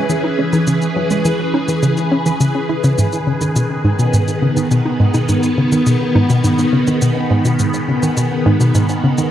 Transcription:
Already playing: E3 C#4 G#4 B4
0.10 E3, shaker
0.24 low bongo
0.39 C#4
0.53 E3, low bongo, shaker
0.67 C#3, shaker
0.82 shaker
0.96 F#3
1.11 G#3, shaker
1.25 E3, shaker
1.54 C#4, low bongo
1.68 E3, shaker
1.83 C#3, shaker
1.97 shaker
2.12 C#4
2.26 E3, shaker
2.40 C#3, shaker
2.69 E4
2.84 C#3, shaker
2.98 G#2 D#3, shaker
3.13 shaker
3.27 C#3
3.41 D#3, shaker
3.56 B2, shaker
3.66 B3
3.85 G#2
3.99 B2, shaker
4.13 G#2, shaker
4.28 shaker
4.42 C#3
4.57 D#3, shaker
4.71 B2, shaker
4.85 low bongo
5.00 G#2
5.14 B2, low bongo, shaker
5.29 G#2, shaker
5.43 shaker
5.58 C#3
5.72 D#3, shaker
5.86 B2, shaker
6.15 G#2, low bongo
6.30 B2, shaker
6.44 G#2, shaker
6.58 shaker
6.73 C#3
6.87 D#3, shaker
7.02 B2, shaker
7.31 G#2
7.45 B2, shaker
7.59 G#2, shaker
7.74 shaker
7.88 C#3
8.03 D#3, shaker
8.17 B2, shaker
8.46 G#2
8.60 B2, shaker
8.75 G#2, shaker
8.89 shaker
9.04 C#3
9.18 D#3, shaker

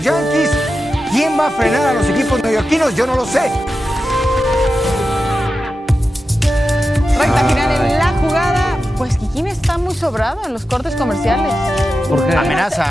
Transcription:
Already playing: A#3 D4 F4 G4 A#4
0.04 F5
0.08 D3 D4
0.13 D5
0.18 D4
0.27 D4
0.35 D4
0.40 D4
0.49 D4
0.54 D4
0.68 F4 F5
0.90 G5
0.96 A#5
1.02 G5
1.10 A#5
1.15 G5
1.19 G4
1.42 G5
1.48 G4
1.61 F4 D5
1.65 D3 D4
1.70 D4
2.46 F4
3.20 A#4
3.24 G3 G4 G5
3.85 A#4 A#5
4.04 C5 C6
4.25 C6
4.45 A#4 A#5
4.65 G5
4.83 G3 G4 G5
4.87 G4
5.06 D4
5.26 G4
5.46 A#4
5.65 D5
6.43 D4 D5
7.00 F4 F5
7.19 G4 G5
7.59 G4 G5
7.79 F4 F5
7.99 G3 G4 G5
8.03 G4
8.23 D4
8.43 G4
8.63 A#4
8.85 D5
10.88 D4 D5
11.09 F4 F5
11.27 G3 G4 G5
11.31 G4
11.48 F4 F5
11.67 D4 D5
11.90 C5
12.05 C4 C5
12.10 C4

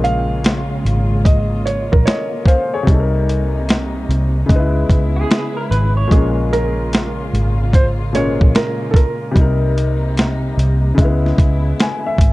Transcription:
Already playing: A#1 A#2 C#3 G#3 A#3 C#4 F4 A#4
0.04 F5, closed hi-hat
0.44 snare, closed hi-hat
0.85 G#1, closed hi-hat
1.25 D#5, kick, closed hi-hat
1.66 C#5, closed hi-hat
1.92 A#1 A#4, kick
2.06 A#4 C#5 D#5, snare, closed hi-hat
2.46 C5 F5, kick, closed hi-hat
2.74 G#4 C#5
2.83 C3 G3
2.87 C2 C3 G3 D#4, kick, closed hi-hat
2.93 A4
3.00 A#4
3.29 closed hi-hat
3.69 snare, closed hi-hat
4.09 C2, closed hi-hat
4.46 C#2 C#3 G#3 B3 E4, kick
4.50 D#4, closed hi-hat
4.56 E4 B4
4.90 C#2, kick, closed hi-hat
5.16 G#4
5.31 snare, closed hi-hat
5.57 A#4
5.71 G#1 B4, closed hi-hat
5.97 C#5
6.08 A#1 A#2 G#3, kick
6.12 A#3 C#4 F4 G#4, closed hi-hat
6.18 A#4
6.53 A#4, closed hi-hat
6.93 snare, closed hi-hat
7.33 G#1, closed hi-hat
7.73 C5, kick, closed hi-hat
8.13 A#2 G#3 C#4 C#5, closed hi-hat
8.17 A#4
8.41 A#1, kick
8.55 A#4, snare, closed hi-hat
8.91 A4, kick
8.96 A#4, closed hi-hat
9.31 C3 G3
9.36 C2 C3 G3 D#4, kick, closed hi-hat
9.41 A#4
9.78 closed hi-hat
10.17 snare, closed hi-hat
10.57 C2, closed hi-hat
10.95 C#2 C#3 G#3 B3 E4, kick
10.99 E4, closed hi-hat
11.05 B3
11.26 snare
11.38 C#2, kick, closed hi-hat
11.80 G#5, snare, closed hi-hat
12.06 E5
12.18 G#1, kick, closed hi-hat

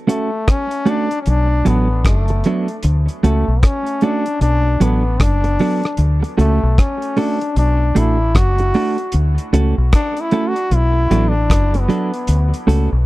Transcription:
0.07 A3 C#4 F#4 A4, closed hi-hat
0.48 C#4, kick, cross-stick, closed hi-hat
0.71 closed hi-hat
0.86 A3 C#4 D4 F#4 A4, closed hi-hat
1.11 muted clean electric guitar stroke, closed hi-hat
1.22 C#4, closed hi-hat
1.27 B1 D4
1.65 A1 F#3 B3 D4 A4, closed hi-hat
2.05 F#1 A3, kick, cross-stick, closed hi-hat
2.28 muted clean electric guitar stroke, closed hi-hat
2.44 F#3 B3 D4 A4, closed hi-hat
2.68 closed hi-hat
2.83 D2, closed hi-hat
3.08 closed hi-hat
3.23 C#2 A3 C#4 F#4 A4, closed hi-hat
3.48 B1
3.63 C#4, kick, cross-stick, closed hi-hat
3.86 closed hi-hat
4.01 A3 C#4 D4 F#4 A4, closed hi-hat
4.26 muted clean electric guitar stroke, closed hi-hat
4.41 B1 D4, closed hi-hat
4.80 A1 F#3 B3 D4 A4, closed hi-hat
5.20 F#1 D4, kick, cross-stick, closed hi-hat
5.44 muted clean electric guitar stroke, closed hi-hat
5.59 F#3 B3 D4 A4, open hi-hat
5.83 cross-stick, closed hi-hat
5.97 D2, closed hi-hat
6.23 muted clean electric guitar stroke, closed hi-hat
6.38 C#2 A3 C#4 F#4 A4, closed hi-hat
6.63 B1
6.78 C#4, kick, cross-stick, closed hi-hat
7.02 closed hi-hat
7.17 A3 C#4 D4 F#4 A4, open hi-hat
7.41 muted clean electric guitar stroke, closed hi-hat
7.56 B1 D4, closed hi-hat
7.95 A1 A3 D4 E4 F#4 A4, closed hi-hat
8.35 F#1 F#4, kick, cross-stick, closed hi-hat
8.58 muted clean electric guitar stroke, closed hi-hat
8.74 A3 D4 F#4 A4, open hi-hat
8.98 closed hi-hat
9.12 D2, closed hi-hat
9.38 closed hi-hat
9.53 C#2 A3 C#4 F#4 A4, closed hi-hat
9.78 B1
9.93 D4, kick, cross-stick, closed hi-hat
10.17 closed hi-hat
10.21 E4
10.31 A3 C#4 F#4 A4, closed hi-hat
10.48 F#4
10.56 closed hi-hat
10.71 B1 E4, closed hi-hat
11.11 A1 F#3 B3 D4 A4, closed hi-hat
11.28 D4
11.50 F#1, kick, cross-stick, closed hi-hat
11.74 muted clean electric guitar stroke, closed hi-hat
11.80 B3
11.89 F#3 B3 D4 A4, closed hi-hat
12.14 closed hi-hat
12.27 D2, closed hi-hat
12.54 closed hi-hat
12.67 C#2 A3 C#4 F#4 A4, closed hi-hat
12.93 B1

